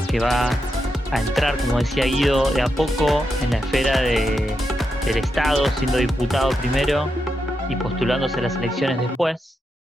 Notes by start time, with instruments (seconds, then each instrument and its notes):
Already playing: synth texture C#4
0.09 digital synth lead C#5, kick, cross-stick, closed hi-hat
0.20 analog synth bass F#1, digital synth lead F#4, synth arpeggio sound F#4, closed hi-hat
0.30 analog synth bass F#1, synth arpeggio sound F4, digital synth lead F#4, open hi-hat
0.41 analog synth bass F#1, synth arpeggio sound F#4, digital synth lead C#5, cross-stick, closed hi-hat
0.52 digital synth lead F#4, kick, clap, closed hi-hat
0.63 analog synth bass F#1, digital synth lead F#4, synth arpeggio sound F#5, cross-stick, closed hi-hat
0.73 analog synth bass F#1, digital synth lead F5, synth arpeggio sound G5, open hi-hat
0.84 analog synth bass F#1, digital synth lead F#4, closed hi-hat
0.95 digital synth lead F#4, synth arpeggio sound A#4, kick, cross-stick, closed hi-hat
1.05 analog synth bass F#1, synth arpeggio sound F#4, digital synth lead F#4, closed hi-hat
1.16 analog synth bass F#1, digital synth lead C#5, cross-stick, open hi-hat
1.27 analog synth bass F#1, synth arpeggio sound F#4, closed hi-hat
1.38 synth arpeggio sound G5, kick, clap, closed hi-hat
1.48 analog synth bass F#1, cross-stick, closed hi-hat
1.59 analog synth bass G1, synth arpeggio sound G5, open hi-hat
1.70 analog synth bass F#1, synth arpeggio sound F#5, cross-stick, closed hi-hat
1.80 digital synth lead A#4, kick, closed hi-hat
1.91 analog synth bass F#1, digital synth lead C#4, synth arpeggio sound F#4, closed hi-hat
2.02 analog synth bass F#1, digital synth lead C#4, synth arpeggio sound F4, cross-stick, open hi-hat
2.13 analog synth bass F#1, synth arpeggio sound F#4, digital synth lead A#4, closed hi-hat
2.23 digital synth lead C#4, kick, cross-stick, clap, closed hi-hat
2.34 analog synth bass F#1, digital synth lead C#4, synth arpeggio sound F#5, closed hi-hat
2.45 analog synth bass F#1, digital synth lead C#5, synth arpeggio sound G5, open hi-hat
2.55 analog synth bass F#1, digital synth lead C#4, cross-stick, closed hi-hat
2.66 digital synth lead C#4, synth arpeggio sound A#4, kick, closed hi-hat
2.77 analog synth bass F#1, digital synth lead C#4, synth arpeggio sound F#4, cross-stick, closed hi-hat
2.88 analog synth bass F#1, digital synth lead B4, open hi-hat
2.98 analog synth bass F#1, synth arpeggio sound F#4, closed hi-hat
3.09 synth arpeggio sound G5, kick, cross-stick, clap, closed hi-hat
3.20 analog synth bass F#1, closed hi-hat
3.30 analog synth bass G1, synth arpeggio sound G5, cross-stick, open hi-hat
3.41 analog synth bass F#1, synth arpeggio sound F#5, closed hi-hat
3.52 digital synth lead C#5, kick, closed hi-hat
3.63 analog synth bass F#1, synth arpeggio sound F#4, digital synth lead F#4, cross-stick, closed hi-hat
3.73 analog synth bass F#1, synth arpeggio sound F4, digital synth lead F#4, open hi-hat
3.84 analog synth bass F#1, synth arpeggio sound F#4, digital synth lead C#5, cross-stick, closed hi-hat
3.95 digital synth lead F#4, kick, clap, closed hi-hat
4.05 analog synth bass F#1, digital synth lead F#4, synth arpeggio sound F#5, closed hi-hat
4.16 analog synth bass F#1, digital synth lead F5, synth arpeggio sound G5, cross-stick, open hi-hat
4.27 analog synth bass F#1, digital synth lead F#4, closed hi-hat
4.38 digital synth lead F#4, synth arpeggio sound A#4, kick, cross-stick, closed hi-hat
4.48 analog synth bass F#1, digital synth lead F#4, synth arpeggio sound F#4, closed hi-hat
4.59 analog synth bass F#1, digital synth lead C#5, open hi-hat
4.70 analog synth bass F#1, synth arpeggio sound F#4, cross-stick, closed hi-hat
4.80 synth arpeggio sound G5, kick, clap, closed hi-hat
4.91 analog synth bass F#1, cross-stick, closed hi-hat
5.02 analog synth bass G1, synth arpeggio sound G5, open hi-hat
5.13 analog synth bass F#1, synth arpeggio sound F#5, closed hi-hat
5.23 digital synth lead A#4, kick, cross-stick, closed hi-hat
5.34 analog synth bass F#1, digital synth lead C#4, synth arpeggio sound F#4, closed hi-hat
5.45 analog synth bass F#1, digital synth lead C#4, synth arpeggio sound F4, cross-stick, open hi-hat
5.55 analog synth bass F#1, synth arpeggio sound F#4, digital synth lead A#4, closed hi-hat
5.66 digital synth lead C#4, kick, clap, closed hi-hat
5.77 analog synth bass F#1, digital synth lead C#4, synth arpeggio sound F#5, cross-stick, closed hi-hat
5.88 analog synth bass F#1, digital synth lead F#4, synth arpeggio sound G5, open hi-hat
5.98 analog synth bass F#1, digital synth lead C#4, cross-stick, closed hi-hat
6.09 digital synth lead C#4, synth arpeggio sound A#4, kick, closed hi-hat
6.20 analog synth bass F#1, digital synth lead C#4, synth arpeggio sound F#4, closed hi-hat
6.30 analog synth bass F#2, digital synth lead F#4, cross-stick, open hi-hat
6.41 analog synth bass F#1, synth arpeggio sound F#4, closed hi-hat
6.52 synth arpeggio sound G5, kick, cross-stick, clap, closed hi-hat
6.63 analog synth bass F#1, closed hi-hat
6.73 analog synth bass F#1, synth arpeggio sound G5, closed hi-hat
6.79 closed hi-hat
6.84 analog synth bass F#1, synth arpeggio sound F#5, cross-stick, closed hi-hat
6.89 closed hi-hat
6.95 synth texture F#3 F#4, string section C#4, digital synth lead C#5, cross-stick, sub drop
7.05 digital synth lead F#4, synth arpeggio sound F#4, string section F#4 C#5
7.16 synth arpeggio sound F4, digital synth lead F#4
7.27 synth arpeggio sound F#4, digital synth lead C#5, cross-stick
7.33 string section F#5
7.38 digital synth lead F#4
7.48 digital synth lead F#4, synth arpeggio sound F#5, cross-stick
7.59 digital synth lead F5, synth arpeggio sound G5
7.70 digital synth lead F#4
7.80 digital synth lead F#4, synth arpeggio sound A#4, cross-stick
7.91 digital synth lead F#4, synth arpeggio sound F#4
8.02 digital synth lead C#5, cross-stick
8.13 synth arpeggio sound F#4
8.23 synth arpeggio sound G5
8.34 cross-stick
8.45 synth arpeggio sound G5
8.55 synth arpeggio sound F#5, cross-stick
8.66 digital synth lead A#4
8.77 digital synth lead C#4, synth arpeggio sound F#4
8.88 digital synth lead C#4, synth arpeggio sound F4, cross-stick
8.98 synth arpeggio sound F#4, digital synth lead A#4
9.09 digital synth lead C#4, cross-stick